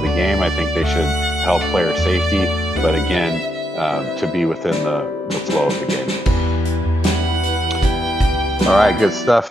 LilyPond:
<<
  \new Staff \with { instrumentName = "Violin" } { \time 4/4 \key e \dorian \tempo 4 = 77 d''4 fis''4 d''4. fis''8 | e''8 e''4. r2 | r4 fis''4 g''4 g''8 d''8 | }
  \new Staff \with { instrumentName = "Clean electric guitar" } { \time 4/4 \key e \dorian r1 | r1 | e8 e'8 g'8 b'8 e'8 g'8 b'8 e'8 | }
  \new Staff \with { instrumentName = "String section" } { \time 4/4 \key e \dorian r1 | r1 | <e e' g' b'>1 | }
  \new Staff \with { instrumentName = "Grand piano" } { \time 4/4 \key e \dorian <a d' fis' d''>4 <a d' fis' e''>4 <a d' fis' d''>4 <a d' fis' d''>8 <g c' e' b'>8~ | <g c' e' b'>4 <g c' e' b'>4 <g c' e' d''>4 <g c' e' c''>4 | <g b e' b'>4 <g b e' b'>4 <g b e' b'>4 <fis g b e' b'>4 | }
  \new Staff \with { instrumentName = "Grand piano" } { \clef bass \time 4/4 \key e \dorian d4. r2 d8~ | d4 r2. | e4. r2 r8 | }
  \new Staff \with { instrumentName = "Fingered electric bass" } { \clef bass \time 4/4 \key e \dorian d,4 d,4~ d,16 r16 e,4 d,8 | r1 | e,8. e,4.~ e,16 cis,4 r8 | }
  \new DrumStaff \with { instrumentName = "Drums" } \drummode { \time 4/4 r4 r4 r4 r4 | r4 r4 sn8. sn16 sn16 sn16 sn16 sn16 | <cymc bd>8 hh8 <hh sn>8 hh8 <hh bd>8 <hh bd>8 <hh sn>8 hh8 | }
>>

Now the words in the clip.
the game. I think they should help player safety, but again, um, to be within the the flow of the game. All right, good stuff